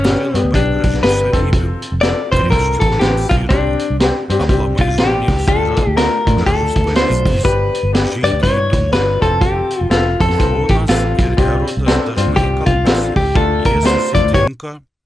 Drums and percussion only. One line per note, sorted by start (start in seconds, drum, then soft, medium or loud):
0.04 snare loud
0.04 closed hi-hat medium
0.35 closed hi-hat medium
0.54 kick medium
0.54 closed hi-hat medium
0.83 kick medium
0.83 closed hi-hat medium
0.94 snare soft
1.03 snare loud
1.03 closed hi-hat medium
1.33 kick medium
1.33 closed hi-hat medium
1.53 kick loud
1.53 closed hi-hat medium
1.82 closed hi-hat medium
2.03 snare loud
2.03 closed hi-hat medium
2.33 kick medium
2.33 closed hi-hat medium
2.52 kick medium
2.52 closed hi-hat medium
2.81 kick medium
2.81 closed hi-hat medium
2.91 snare soft
3.01 snare loud
3.01 closed hi-hat medium
3.31 kick medium
3.31 closed hi-hat medium
3.50 kick loud
3.50 closed hi-hat medium
3.79 closed hi-hat medium
4.00 snare loud
4.00 closed hi-hat medium
4.30 closed hi-hat medium
4.39 snare soft
4.49 kick loud
4.49 closed hi-hat medium
4.77 kick medium
4.77 closed hi-hat medium
4.98 snare loud
4.98 closed hi-hat medium
5.28 kick medium
5.28 snare soft
5.28 open hi-hat soft
5.48 kick loud
5.48 closed hi-hat medium
5.76 kick medium
5.76 closed hi-hat medium
5.97 snare loud
5.97 closed hi-hat medium
6.27 kick medium
6.27 closed hi-hat medium
6.37 snare soft
6.46 kick loud
6.46 closed hi-hat medium
6.75 kick medium
6.75 closed hi-hat medium
6.86 snare soft
6.95 snare loud
6.95 closed hi-hat medium
7.26 kick medium
7.26 snare soft
7.26 open hi-hat soft
7.45 kick loud
7.45 closed hi-hat medium
7.75 closed hi-hat medium
7.95 snare loud
7.95 closed hi-hat medium
8.25 closed hi-hat medium
8.44 kick medium
8.44 closed hi-hat medium
8.73 kick medium
8.73 closed hi-hat medium
8.92 snare loud
8.92 closed hi-hat medium
9.22 kick medium
9.22 closed hi-hat medium
9.41 kick loud
9.41 closed hi-hat medium
9.70 closed hi-hat medium
9.91 snare loud
9.91 closed hi-hat medium
10.20 kick medium
10.20 closed hi-hat medium
10.30 snare soft
10.40 kick loud
10.40 closed hi-hat medium
10.69 kick medium
10.69 closed hi-hat medium
10.88 snare loud
10.88 closed hi-hat medium
11.18 kick medium
11.18 snare soft
11.18 closed hi-hat medium
11.38 kick loud
11.38 closed hi-hat medium
11.67 closed hi-hat medium
11.88 snare loud
11.88 closed hi-hat medium
12.17 closed hi-hat medium
12.37 kick medium
12.37 closed hi-hat medium
12.66 kick medium
12.66 closed hi-hat medium
12.86 snare loud
12.86 closed hi-hat medium
13.16 kick medium
13.16 open hi-hat soft
13.36 kick loud
13.36 closed hi-hat medium
13.65 kick medium
13.65 closed hi-hat medium
13.85 snare loud
13.85 closed hi-hat medium
14.15 kick medium
14.15 closed hi-hat medium
14.35 kick loud
14.35 closed hi-hat medium